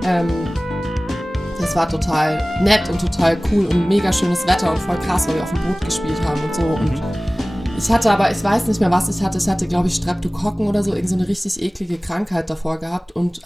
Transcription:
0.02 A4, snare, closed hi-hat
0.17 G3 B3 D4 E4 B4, snare
0.29 G3 B3 D4 E4 G4, kick, snare, open hi-hat
0.45 A1
0.55 G1 G4 B4, kick, closed hi-hat
0.70 G3 B3 D4 E4 A4
0.82 A1 E4 G4, snare, closed hi-hat
0.97 E4 A4, kick
1.07 A1 G3 B3 D4 E4 A4 C5, snare, closed hi-hat
1.25 muted slap bass stroke
1.34 G1 G3 C4 D4 F4 A4, kick, open hi-hat
1.62 G1 D5, closed hi-hat
1.88 G1 F5, closed hi-hat
2.02 kick
2.13 snare, closed hi-hat
2.28 G3 C4 D4 F4 A4
2.39 G3 C4 D4 F4 A4, kick, open hi-hat
2.56 G1
2.66 F1, kick, closed hi-hat
2.81 G3 C4 D4 F4 C5
2.91 G1 F4 C5 D5, snare, closed hi-hat
3.07 F4 A4, kick
3.18 G1 G3 C4 D4 F4 A4 E5, snare, closed hi-hat
3.35 muted slap bass stroke
3.45 D2 G5, kick, open hi-hat
3.60 snare
3.70 D2 G3 C4 D4 E4 A4, kick, closed hi-hat
3.97 D2 A4, closed hi-hat
4.11 C5, kick
4.22 snare, closed hi-hat
4.38 G3 C4 D4 E4 G4, snare
4.49 G3 C4 D4 E4 A4 B4, kick, snare, open hi-hat
4.65 D2
4.76 C2 G4, kick, closed hi-hat
4.92 G3 C4 D4 E4 A4
5.02 D2, closed hi-hat
5.17 E4, kick
5.28 D2 G3 C4 D4 E4 A4, snare, closed hi-hat
5.44 muted slap bass stroke
5.54 A1 G4, kick, open hi-hat
5.80 A1 G3 B3 D4 E4 A4, kick, closed hi-hat
6.08 A1, closed hi-hat
6.23 kick
6.35 snare, closed hi-hat
6.48 G3 B3 D4 E4 B4
6.61 G3 B3 D4 E4 A4 D5, kick, open hi-hat
6.76 A1
6.87 G1 E4 B4 E5, kick, closed hi-hat
7.01 G3 B3 D4 E4 B4
7.13 A1 E4 A4 E5, closed hi-hat
7.27 E4, kick
7.38 B1 G3 B3 D4 E4 A4 G5, snare, closed hi-hat
7.66 A1 A5, kick, open hi-hat
7.89 A1 C4 E4, kick, crash
7.93 A4

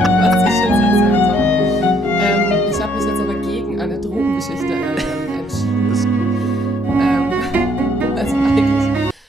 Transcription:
0.01 A#1 F#3 F#5
0.24 A#3 F#4 C#5
0.46 A#3 F#4 C#5 A#5
0.68 B1 G#3 G#5
0.91 G#3 F#4 G#4
1.12 F#3 G#3 F#4 G#4 F#5
1.35 C2 D#3 D#5
1.58 G#3 F#4 G#4
1.82 F#3 G#3 F#4 G#4 F#5
2.04 F3 G#3 F#4 G#4 F5
2.28 G#3 F#4 G#4
2.50 D#3 G#3 F#4 G#4 D#5
2.74 C#2 C#3 C#5
2.98 G#3 F4 G#4
3.23 G#3 F4 G#4
3.46 G#3 F4 G#4
3.69 G#3 F4 G#4
3.93 G#3 F4 G#4
4.14 F#2 C#4 A#4
4.39 C#3
4.60 F#3 F4
4.83 D#4 F#4
5.07 C#3
5.28 F#3 C#4
5.52 G#2 B3 C#5
5.76 G#3
5.98 C#4
6.20 F4
6.43 G#3
6.66 C#4
6.86 A#1 C#4 F#5
7.10 C#4
7.31 F#4 C#5
7.54 B1 F4
7.78 G#3 C#4
8.01 D#4 F#4 B4
8.24 C#2 C#4 F5
8.49 G#2
8.73 C#4
8.95 D#4 F4 A#5
9.07 F#4

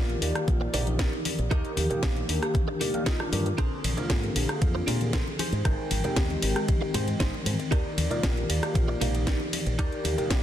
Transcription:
Already playing: A#1 D#3 A#3 A#4 D5
0.09 G4, closed hi-hat, high conga
0.21 D#2 D#3 A#3 G4 D5, open hi-hat
0.35 cross-stick, closed hi-hat
0.48 A#1 F4, kick, closed hi-hat, high conga
0.61 muted clean electric guitar stroke, muted conga
0.74 A#1 D#4 G4 A#4 D5, open hi-hat, low conga
0.86 D#4, closed hi-hat, high conga
0.99 D#4 G4 A#4 D5, kick, snare, closed hi-hat
1.13 D#4, muted conga
1.25 muted clean electric guitar stroke, open hi-hat, high conga
1.39 A#1, muted clean electric guitar stroke, closed hi-hat
1.50 D#2 D#3 A#3 D#4 G4 A#4 D#5, kick, cross-stick, closed hi-hat
1.65 closed hi-hat
1.77 D#2 G4, open hi-hat, high conga
1.90 D#3 A#3 G4, muted clean electric guitar stroke, muted fingered electric bass stroke, closed hi-hat, low conga
2.03 A#1, muted clean electric guitar stroke, kick, snare, closed hi-hat
2.16 closed hi-hat, high conga
2.28 D#2 D#3 A#3 D4 G4, open hi-hat
2.42 G4, cross-stick, closed hi-hat
2.54 kick, closed hi-hat, high conga
2.68 muted clean electric guitar stroke
2.81 D#4 G4 A#4 D5, open hi-hat, low conga
2.94 D#3 A#3 D4 A#4, closed hi-hat, high conga
3.06 D#4 F4 G4 A#4 D#5, kick, snare, closed hi-hat
3.20 D#3 A#3 D4 G4, cross-stick, muted conga
3.32 G2 D#3 A#3 D4 G4, muted clean electric guitar stroke, open hi-hat, high conga
3.46 muted clean electric guitar stroke, closed hi-hat
3.58 A#1 D3 A#3 C4 D4 G#4 A#4 C5, kick, cross-stick, closed hi-hat, ride
3.84 A#1, open hi-hat, ride, high conga
3.97 D3 A#3 C4 F4 A#4, muted clean electric guitar stroke, closed hi-hat, low conga
4.10 G#2 F4, muted clean electric guitar stroke, kick, snare, closed hi-hat, ride
4.23 G4, closed hi-hat, high conga
4.35 A#1 D3 A#3 C4 G4 G#4, open hi-hat, ride
4.49 cross-stick, closed hi-hat
4.61 F2 F4, kick, closed hi-hat, ride, high conga
4.75 muted clean electric guitar stroke, muted conga
4.87 A#2 D4 G4 G#4 A#4 C5, open hi-hat, ride, low conga
5.01 closed hi-hat, high conga
5.13 D4 G#4 A#4 C5, kick, snare, closed hi-hat, ride
5.28 muted conga
5.39 D#4 G4 G#4 C5, open hi-hat, ride, high conga
5.52 G#2, closed hi-hat
5.65 G#1 D#3 G#3 C4 G5, kick, cross-stick, closed hi-hat, ride
5.91 G#1, open hi-hat, ride, high conga
6.04 D#3 G#3 C4 G4 G5, muted clean electric guitar stroke, closed hi-hat, low conga
6.16 D#2, kick, snare, closed hi-hat, ride
6.30 G4, closed hi-hat, high conga
6.42 G#1 D#3 G#3 C4 G5, open hi-hat, ride
6.56 cross-stick, closed hi-hat
6.68 kick, closed hi-hat, ride, high conga
6.81 muted clean electric guitar stroke
6.94 G#2 D#4 G4 G#4 C5, open hi-hat, ride, low conga
7.07 closed hi-hat, high conga
7.20 G#1 D#4 G4 G#4 C5, kick, snare, closed hi-hat, ride
7.34 muted conga
7.45 G#2, muted clean electric guitar stroke, open hi-hat, ride, high conga
7.59 muted clean electric guitar stroke, closed hi-hat
7.71 D#2 D#3 A#3 D#4 G4 A#4 D5, kick, cross-stick, closed hi-hat, ride
7.97 D#2, open hi-hat, ride, high conga
8.10 D#3 A#3 F4 A#4 D5, muted clean electric guitar stroke, closed hi-hat, low conga
8.23 A#1 F4, muted clean electric guitar stroke, kick, snare, closed hi-hat, ride
8.36 G4, closed hi-hat, high conga
8.49 D#2 D#3 A#3 G4 D5, open hi-hat, ride
8.63 cross-stick, closed hi-hat
8.74 A#1 F4, kick, closed hi-hat, ride, high conga
8.88 muted clean electric guitar stroke, muted conga
9.01 A#1 D#4 G4 A#4 F5, open hi-hat, ride, low conga
9.14 D#4, closed hi-hat, high conga
9.27 D#4 G4 A#4 D5, kick, snare, closed hi-hat, ride
9.40 D#4, muted conga
9.53 muted clean electric guitar stroke, open hi-hat, ride, high conga
9.66 A#1, muted clean electric guitar stroke, closed hi-hat
9.78 D#3 A#3 D#4 G4 A#4 D5, kick, cross-stick, closed hi-hat, ride
9.92 closed hi-hat
10.04 D#2 G4, open hi-hat, ride, high conga
10.18 D#3 A#3 G4 D5, muted fingered electric bass stroke, muted clean electric guitar stroke, closed hi-hat, low conga
10.30 A#1, muted clean electric guitar stroke, kick, snare, closed hi-hat, ride

